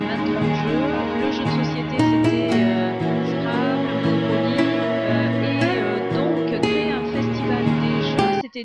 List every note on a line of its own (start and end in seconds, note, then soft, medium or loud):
0.00 2.44 D#2 medium
0.00 0.89 A#2 soft
0.00 2.44 C#3 soft
0.00 0.39 D#3 soft
0.00 1.93 G#3 medium
0.00 2.44 G#3 medium
0.00 0.16 A#3 soft
0.00 0.16 C#4 medium
0.00 0.16 D#4 medium
0.00 0.14 G#4 medium
0.16 0.41 C#4 soft
0.16 0.42 D#4 soft
0.16 0.42 G#4 soft
0.41 1.44 D#3 medium
0.41 0.68 A#3 soft
0.41 0.68 C#4 soft
0.41 0.68 D#4 medium
0.41 0.66 G#4 medium
0.68 1.21 C#4 soft
0.68 1.19 D#4 soft
0.68 1.18 G#4 soft
0.93 2.45 A#3 soft
1.19 1.45 C#4 soft
1.19 1.46 D#4 medium
1.19 1.45 G#4 soft
1.45 2.46 D#3 soft
1.45 1.97 D#3 medium
1.45 1.96 A#3 medium
1.45 1.97 C#4 medium
1.45 1.98 D#4 medium
1.45 1.98 G#4 medium
1.97 2.47 A#2 soft
1.97 2.23 A#3 soft
1.97 2.23 C#4 soft
1.97 2.23 D#4 soft
1.97 2.25 D#4 medium
1.97 2.21 G#4 medium
2.23 2.48 C#4 soft
2.23 2.49 D#4 soft
2.23 2.50 E4 medium
2.23 2.49 G#4 soft
2.48 6.58 A#2 medium
2.48 5.06 A#2 soft
2.48 6.58 E3 medium
2.48 2.98 A#3 medium
2.48 6.58 C#4 medium
2.48 2.99 C#4 medium
2.48 3.00 E4 medium
2.48 4.01 F#4 medium
2.48 3.01 A#4 medium
2.99 4.03 E3 soft
2.99 3.26 A#3 soft
2.99 3.26 C#4 soft
2.99 3.27 E4 medium
2.99 3.25 A#4 medium
3.26 3.51 C#4 soft
3.26 3.52 E4 soft
3.26 3.52 A#4 soft
3.52 4.02 A#3 medium
3.52 4.03 C#4 medium
3.52 4.54 C#4 soft
3.52 4.04 E4 medium
3.52 4.05 A#4 medium
4.03 6.07 E3 soft
4.03 4.29 A#3 soft
4.03 4.30 C#4 medium
4.03 4.30 E4 medium
4.03 4.28 A#4 medium
4.29 4.55 C#4 soft
4.29 4.56 E4 soft
4.29 4.55 A#4 soft
4.55 4.81 A#3 soft
4.55 5.58 C#4 soft
4.55 4.82 C#4 soft
4.55 4.82 E4 soft
4.55 5.61 E4 medium
4.55 4.80 A#4 medium
4.81 5.34 C#4 soft
4.81 5.33 E4 soft
4.81 5.32 A#4 soft
5.08 6.59 A#2 soft
5.33 5.59 C#4 soft
5.33 5.59 E4 soft
5.33 5.59 A#4 soft
5.59 6.09 A#3 medium
5.59 6.60 C#4 soft
5.59 6.10 C#4 medium
5.59 6.11 E4 medium
5.59 6.30 F#4 medium
5.59 6.11 A#4 medium
6.10 6.61 E3 soft
6.10 6.36 A#3 soft
6.10 6.37 C#4 soft
6.10 6.37 E4 medium
6.10 6.35 A#4 soft
6.30 6.60 E4 medium
6.36 6.62 C#4 soft
6.36 6.63 E4 soft
6.36 6.62 A#4 soft
6.62 8.41 D#2 medium
6.62 8.41 C#3 medium
6.62 7.14 D#3 medium
6.62 8.41 G#3 medium
6.62 7.13 A#3 medium
6.62 7.14 C#4 medium
6.62 7.14 D#4 medium
6.62 8.18 G#4 medium
6.62 7.15 G#4 medium
7.14 8.41 A#2 soft
7.14 7.40 A#3 soft
7.14 7.40 C#4 soft
7.14 7.40 D#4 soft
7.14 7.38 G#4 medium
7.40 7.66 C#4 soft
7.40 7.67 D#4 soft
7.40 7.66 G#4 soft
7.66 8.41 D#3 soft
7.66 8.18 D#3 medium
7.66 8.16 A#3 medium
7.66 8.17 C#4 medium
7.66 8.18 D#4 medium
7.66 8.19 G#4 medium
8.17 8.41 G#3 soft
8.17 8.41 A#3 soft
8.17 8.41 C#4 soft
8.17 8.41 D#4 medium
8.17 8.41 G4 medium
8.17 8.41 G#4 medium